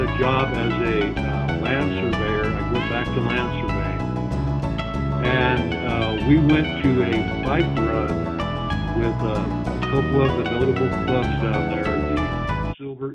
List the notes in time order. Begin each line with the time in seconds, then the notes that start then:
Already playing: G#1
0.06 E3 G#3 D4 E4 C#5 E5 G#5 B5
0.22 A1 E3 G#3 D4 E4 B4 E5 G#5 B5
0.38 E3 G#3 D4 E4 E5 F#5 G#5 B5
0.54 B1 E2 B2 E3 G#3 D4 E4 E5 G#5 B5
0.63 F#5
0.69 E3 G#3 D4 E4 E5 G#5 B5
0.85 A1 A2 E3 G3 C#4 E4 C#5 E5 A5
1.01 C#4 E4 C#5 E5 F#5 A5
1.05 G3
1.16 C#2 A2 E3 G3 C#4 E4 C#5 E5 G5 A5
1.33 G3 C#4 E4 C#5 E5 A5
1.48 E2 E3 G3 C#4 E4 C#5 E5 F#5 A5
1.64 G3 C#4 E4 C#5 E5 A5
1.80 F#2 A2 E3 G3 C#4 E4 C#5 E5 A5
1.95 G3 C#4 E4 C#5 E5 A5
2.11 E1 E2 B2 E3 G#3 D4 E4 B4 D5 E5 G#5
2.27 E3 G#3 D4 E4 B4 D5 E5 G#5
2.42 G#1 E2 B2 E3 G#3 D4 E4 B4 E5 G#5
2.60 E3 G#3 D4 E4 B4 E5 G#5
2.74 A1 E3 G#3 D4 E4 B4 C#5 E5 G#5
2.90 E3 G#3 D4 E4 B4 E5 G#5
3.05 B1 E2 B2 E3 G#3 D4 E4 B4 E5 G#5
3.21 E3 G#3 D4 E4 B4 E5 G#5
3.30 C#5
3.36 E1 E2 B2 E3 G#3 D4 E4 B4 E5 G#5
3.51 E3 G#3 D4 E4 B4 E5 G#5
3.68 G#1 E2 B2 E3 G#3 D4 E4 B4 E5 G#5
3.84 E3 G#3 D4 E4 B4 E5 G#5
3.99 B1 E3 G#3 D4 E4 B4 E5 G#5
4.16 E3 G#3 D4 E4 B4 E5 G#5
4.30 C#2 E2 B2 E3 G#3 D4 E4 B4 E5 G#5
4.46 E3 G#3 D4 E4 B4 E5 G#5
4.62 A1 A2 E3 G3 C#4 E4 C#5 E5 A5
4.78 G3 C#4 E4 C#5 E5 A5
4.94 C#2 A2 E3 G3 C#4 E4 C#5 E5 A5
5.10 G3 C#4 E4 C#5 E5 A5
5.25 D2 E3 G3 C#4 E4 C#5 E5 A5
5.41 G3 C#4 E4 C#5 E5 A5
5.57 E2 A2 E3 G3 C#4 E4 C#5 E5 G5 A5
5.72 G3 C#4 E4 C#5 E5 F#5 A5
5.88 A1 A2 E3 G3 C#4 E4 C#5 E5 A5
6.02 E4 C#5 G5
6.06 G3 C#4 E5 A5
6.18 C#2 A2 E3 G3 C#4 C#5 E5 A5
6.22 E4
6.35 G3 C#4 E4 C#5 E5 A5
6.50 E2 E3 G3 C#5 E5 G5 A5
6.54 C#4 E4
6.64 C#4 E4 F#5
6.68 G3 C#5 E5 A5
6.80 F#2 A2 E3 E5
6.84 G3 C#4 E4 C#5 E5 A5
6.99 G3 C#4 E4 C#5 E5 A5
7.13 A1 A2 E3 G3 C#4 E4 C#5 E5 F#5 A5
7.28 E4 C#5 E5 F#5 A5
7.32 G3 C#4
7.43 C#2 A2 E3 G3 C#4 E4 C#5 E5 G5 A5
7.60 C#4 E4 C#5 E5 F#5 A5
7.64 G3
7.76 D2 E3 G3 C#4 E4 C#5 E5 A5
7.93 G3 C#4 E4 C#5 E5 A5
8.08 E2 A2 E3 G3 C#4 E4 C#5 E5 A5
8.24 G3 C#4 E4 C#5 E5 A5
8.40 E1 E2 B2 E3 G#3 D4 E4 B4 D5 E5 G#5
8.55 E3 G#3 D4 E4 B4 E5 G#5
8.70 G#1 E2 B2 E3 G#3 D4 E4 B4 E5 G#5
8.87 E3 G#3 D4 E4 B4 E5 G#5
9.02 B1 E3 G#3 D4 E4 B4 E5 G#5
9.19 E3 G#3 D4 E4 B4 E5 G#5
9.33 A#1 E2 B2 E3 G#3 D4 E4 B4 E5 G#5
9.50 E3 G#3 D4 E4 B4 E5 G#5
9.64 B1 B2 D#3 A3 B3 F#4 B4 D#5 F#5
9.80 A3 B3 F#4 B4 D#5 F#5
9.95 D#2 B2 D#3 A3 B3 F#4 B4 D#5 F#5
10.12 A3 B3 F#4 B4 D#5 F#5
10.25 E2 D#3 B4 C#5 D#5 F#5
10.29 A3 B3 F#4 B4
10.45 A3 B3 F#4 B4 D#5 F#5
10.60 F#2 B2 D#3 A3 B3 F#4 B4 D#5 F#5
10.76 A3 B3 F#4 B4 D#5 E5 F#5
10.91 A1 A2 E3 G3 C#4 E4 C#5 E5 A5
11.07 G3 C#4 E4 C#5 E5 F#5 A5
11.22 C#2 A2 E3 G3 C#4 E4 C#5 E5 G5 A5
11.38 G3 C#4 E4 C#5 E5 A5
11.53 E2 E3 G3 C#4 E4 C#5 E5 F#5 A5
11.68 G3 C#4 E4 C#5 E5 A5
11.83 D2 A2 E3 G3 C#4 E4 C#5 E5 A5
12.01 G3 C#4 E4 C#5 E5 A5
12.16 E1 E2 B2 E3 G#3 D4 E4 B4 D5 E5 G#5
12.31 E3 G#3 D4 E4 B4 E5 G#5
12.47 G#1 E2 B2 E3 G#3 D4 E4 B4 E5 G#5
12.63 E3 G#3 D4 E4 B4 E5 G#5